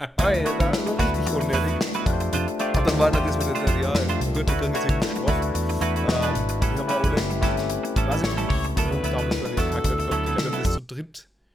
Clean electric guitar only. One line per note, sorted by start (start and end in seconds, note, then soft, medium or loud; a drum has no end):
0.19 0.34 B3 medium
0.19 0.33 E4 medium
0.19 0.33 F#4 medium
0.19 0.33 B4 medium
0.34 muted clean electric guitar stroke soft
0.45 0.58 B3 medium
0.45 0.58 E4 medium
0.45 0.58 F#4 medium
0.45 0.59 C#5 medium
0.60 0.71 B3 soft
0.60 0.71 E4 medium
0.60 0.71 F#4 medium
0.60 0.71 C#5 medium
0.72 muted clean electric guitar stroke soft
0.87 muted clean electric guitar stroke soft
0.99 1.15 B3 medium
0.99 1.14 E4 medium
0.99 1.13 F#4 medium
0.99 1.13 B4 medium
1.14 muted clean electric guitar stroke soft
1.26 muted clean electric guitar stroke soft
1.41 muted clean electric guitar stroke soft
1.53 1.68 B3 medium
1.53 1.68 E4 medium
1.53 1.68 F#4 medium
1.53 1.67 B4 medium
1.68 1.79 B3 soft
1.68 1.79 E4 medium
1.68 1.79 F#4 medium
1.68 1.78 B4 medium
1.95 2.06 B3 medium
1.95 2.06 E4 medium
1.95 2.06 F#4 medium
1.95 2.07 B4 medium
2.21 muted clean electric guitar stroke soft
2.33 2.49 A3 medium
2.33 2.48 D4 medium
2.33 2.47 F4 medium
2.33 2.47 C5 medium
2.48 muted clean electric guitar stroke soft
2.60 2.72 A3 medium
2.60 2.72 D4 medium
2.60 2.73 F4 medium
2.60 2.73 D5 medium
2.74 2.85 A3 soft
2.74 2.85 D4 medium
2.74 2.85 F4 medium
2.74 2.85 D5 medium
2.87 muted clean electric guitar stroke soft
3.01 muted clean electric guitar stroke soft
3.13 3.29 A3 medium
3.13 3.28 D4 medium
3.13 3.27 F4 medium
3.13 3.27 C5 medium
3.28 muted clean electric guitar stroke soft
3.41 muted clean electric guitar stroke soft
3.55 3.66 A3 soft
3.55 3.66 D4 medium
3.55 3.66 F4 medium
3.55 3.65 C5 medium
3.67 3.83 A3 medium
3.67 3.82 D4 medium
3.67 3.81 F4 medium
3.67 3.81 C5 medium
3.82 muted clean electric guitar stroke soft
3.94 muted clean electric guitar stroke soft
4.09 4.21 A3 medium
4.09 4.21 D4 medium
4.09 4.21 F4 medium
4.09 4.22 C5 medium
4.22 muted clean electric guitar stroke soft
4.36 muted clean electric guitar stroke soft
4.48 4.64 A3 medium
4.48 4.62 E4 medium
4.48 4.62 F#4 medium
4.48 4.61 B4 medium
4.63 muted clean electric guitar stroke soft
4.75 4.87 A3 medium
4.75 4.87 E4 medium
4.75 4.87 F#4 medium
4.75 4.88 C#5 medium
4.89 5.00 A3 medium
4.89 5.00 E4 medium
4.89 5.00 F#4 medium
4.89 5.00 C#5 medium
5.02 muted clean electric guitar stroke soft
5.16 muted clean electric guitar stroke soft
5.28 5.44 A3 medium
5.28 5.43 E4 medium
5.28 5.42 F#4 medium
5.28 5.42 B4 medium
5.43 muted clean electric guitar stroke soft
5.55 muted clean electric guitar stroke soft
5.69 muted clean electric guitar stroke soft
5.81 5.96 A3 medium
5.81 5.95 E4 medium
5.81 5.95 F#4 medium
5.81 5.94 B4 medium
5.96 6.07 A3 soft
5.96 6.07 E4 medium
5.96 6.07 F#4 medium
5.96 6.06 B4 medium
6.23 6.34 B3 medium
6.23 6.35 D4 medium
6.23 6.35 G#4 medium
6.23 6.35 B4 medium
6.35 muted clean electric guitar stroke soft
6.50 muted clean electric guitar stroke soft
6.62 6.78 G3 medium
6.62 6.77 C#4 medium
6.62 6.76 E4 medium
6.62 6.76 A4 medium
6.77 muted clean electric guitar stroke soft
6.89 7.01 G3 medium
6.89 7.02 C#4 medium
6.89 7.02 E4 medium
6.89 7.02 B4 medium
7.03 7.14 G3 soft
7.03 7.14 C#4 medium
7.03 7.14 E4 medium
7.03 7.14 B4 medium
7.16 muted clean electric guitar stroke soft
7.30 muted clean electric guitar stroke soft
7.42 7.58 G3 medium
7.42 7.57 C#4 medium
7.42 7.56 E4 medium
7.42 7.55 A4 medium
7.57 muted clean electric guitar stroke soft
7.69 muted clean electric guitar stroke soft
7.83 muted clean electric guitar stroke soft
7.96 8.11 G3 medium
7.96 8.11 C#4 medium
7.96 8.10 E4 medium
7.96 8.09 A4 medium
8.11 8.22 G3 soft
8.11 8.22 C#4 medium
8.11 8.22 E4 medium
8.11 8.21 A4 medium
8.37 8.49 G3 medium
8.37 8.50 C#4 medium
8.37 8.50 E4 medium
8.37 8.50 A4 medium
8.51 muted clean electric guitar stroke soft
8.65 muted clean electric guitar stroke soft
8.77 8.93 F#3 medium
8.77 8.92 B3 medium
8.77 8.91 E4 medium
8.77 8.91 A4 medium
8.92 muted clean electric guitar stroke soft
9.04 9.16 F#3 medium
9.04 9.16 B3 medium
9.04 9.17 E4 medium
9.04 9.17 B4 medium
9.18 9.29 F#3 soft
9.18 9.29 B3 soft
9.18 9.29 E4 soft
9.18 9.29 B4 soft
9.31 muted clean electric guitar stroke soft
9.45 muted clean electric guitar stroke soft
9.57 9.73 F#3 medium
9.57 9.72 B3 medium
9.57 9.72 E4 medium
9.57 9.71 A4 medium
9.72 muted clean electric guitar stroke soft
9.84 muted clean electric guitar stroke soft
9.99 muted clean electric guitar stroke soft
10.11 10.26 F#3 medium
10.11 10.26 B3 medium
10.11 10.26 E4 medium
10.11 10.25 A4 medium
10.26 10.37 F#3 soft
10.26 10.37 B3 medium
10.26 10.37 E4 medium
10.26 10.36 A4 medium
10.38 muted clean electric guitar stroke soft
10.53 10.65 F#3 medium
10.53 10.65 B3 medium
10.53 10.65 E4 medium
10.53 10.65 A4 medium
10.65 muted clean electric guitar stroke soft